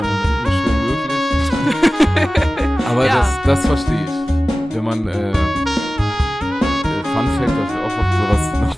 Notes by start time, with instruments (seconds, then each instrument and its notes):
Already playing: tine electric piano D#4
0.02 upright bass G#2, trumpet A#4, closed hi-hat
0.24 upright bass C#2, kick, closed hi-hat
0.45 upright bass F#2, tine electric piano C#4, trumpet C#5, closed hi-hat
0.66 upright bass C#2, tine electric piano C#4, snare, closed hi-hat
0.88 upright bass D#3, tine electric piano D#4, closed hi-hat
1.09 tine electric piano C#4, trumpet C#5, closed hi-hat
1.31 upright bass D#2, tine electric piano C#4, snare, closed hi-hat
1.50 tine electric piano C#4, trumpet B4, snare, closed hi-hat
1.54 upright bass D#3
1.73 tine electric piano D#4, trumpet A#4, closed hi-hat
1.92 trumpet G#4, closed hi-hat
2.06 upright bass F#2
2.15 tine electric piano F4, closed hi-hat
2.25 trumpet F#4
2.36 upright bass D#2, tine electric piano D#4, trumpet A#4, kick, closed hi-hat
2.57 upright bass C#2, tine electric piano C#4, trumpet G#4, closed hi-hat
2.77 tine electric piano D#4, trumpet F#4, snare, closed hi-hat
3.01 upright bass G#2, snare, closed hi-hat
3.21 upright bass C#2, kick, closed hi-hat
3.43 upright bass F#2, tine electric piano C#4, closed hi-hat
3.64 upright bass C#2, tine electric piano C#4, snare, closed hi-hat
3.86 upright bass D#3, tine electric piano D#4, closed hi-hat
4.07 tine electric piano C#4, closed hi-hat
4.28 upright bass D#2, tine electric piano C#4, closed hi-hat
4.48 upright bass D#3, tine electric piano C#4, snare, closed hi-hat
4.71 tine electric piano D#4, closed hi-hat
4.91 closed hi-hat
5.03 upright bass F#2
5.13 tine electric piano F4, closed hi-hat
5.34 upright bass D#2, tine electric piano D#4, trumpet C#5, kick, closed hi-hat
5.55 upright bass C#2, tine electric piano C#4, closed hi-hat
5.66 trumpet A#4
5.77 tine electric piano D#4, snare, closed hi-hat
5.98 upright bass G#2, trumpet G#4, closed hi-hat
6.20 upright bass C#2, kick, closed hi-hat
6.41 upright bass F#2, tine electric piano C#4, trumpet A#4, closed hi-hat
6.52 trumpet B4
6.61 upright bass C#2, tine electric piano C#4, trumpet C#5, snare, closed hi-hat
6.83 upright bass D#3, tine electric piano D#4, trumpet A#4, closed hi-hat
7.04 tine electric piano C#4, trumpet G#4, closed hi-hat
7.26 upright bass D#2, tine electric piano C#4, snare, closed hi-hat
7.37 trumpet F#4
7.46 upright bass D#3, tine electric piano C#4, trumpet F4, snare, closed hi-hat
7.69 tine electric piano D#4, trumpet F#4, closed hi-hat
7.90 closed hi-hat
8.02 upright bass F#2
8.11 tine electric piano F4, closed hi-hat
8.32 upright bass D#2, tine electric piano D#4, kick, closed hi-hat
8.53 upright bass C#2, tine electric piano C#4, closed hi-hat